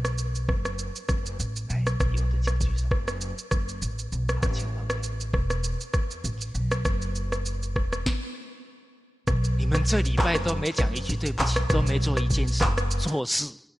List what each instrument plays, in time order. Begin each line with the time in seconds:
Already playing: upright bass B1
0.05 cross-stick, shaker
0.18 shaker
0.35 shaker
0.49 upright bass F#1, kick, cross-stick
0.65 cross-stick, shaker
0.79 shaker
0.96 shaker
1.09 upright bass F#1, kick, cross-stick, shaker
1.26 shaker
1.40 upright bass A1, shaker
1.56 shaker
1.70 upright bass B1, shaker
1.87 cross-stick, shaker
2.00 upright bass B1, kick, cross-stick, shaker
2.17 shaker
2.47 cross-stick, shaker
2.61 kick, shaker
2.78 shaker
2.91 upright bass F#1, kick, cross-stick
3.08 cross-stick, shaker
3.21 shaker
3.38 shaker
3.51 upright bass F#1, kick, cross-stick, shaker
3.69 shaker
3.82 upright bass A1, shaker
3.99 shaker
4.12 upright bass B1, shaker
4.29 cross-stick, shaker
4.43 upright bass A1, kick, cross-stick, shaker
4.59 shaker
4.90 cross-stick, shaker
5.03 shaker
5.20 shaker
5.33 upright bass E1, kick, cross-stick
5.50 cross-stick, shaker
5.64 shaker
5.81 shaker
5.94 upright bass E2, kick, cross-stick, shaker
6.11 shaker
6.24 upright bass A1, shaker
6.41 shaker
6.55 upright bass B1, shaker
6.71 cross-stick, shaker
6.85 upright bass F#1, kick, cross-stick, shaker
7.02 shaker
7.15 shaker
7.32 cross-stick, shaker
7.46 shaker
7.63 shaker
7.76 upright bass E1, kick, cross-stick
7.93 cross-stick, shaker
8.06 kick, snare
9.27 upright bass B1, kick, cross-stick, shaker
9.44 shaker
9.75 cross-stick, shaker
9.88 shaker
10.05 shaker
10.18 upright bass F#1, kick, cross-stick, clap
10.35 cross-stick, shaker
10.48 shaker
10.65 shaker
10.78 upright bass F#1, kick, cross-stick, shaker
10.96 shaker
11.09 upright bass A1, shaker
11.26 shaker
11.39 upright bass B1, clap, shaker
11.56 cross-stick, shaker
11.70 upright bass B1, kick, cross-stick, shaker
11.87 shaker
12.17 cross-stick, shaker
12.30 kick, shaker
12.48 shaker
12.61 upright bass F#1, kick, cross-stick, clap
12.78 cross-stick, shaker
12.91 shaker
13.08 shaker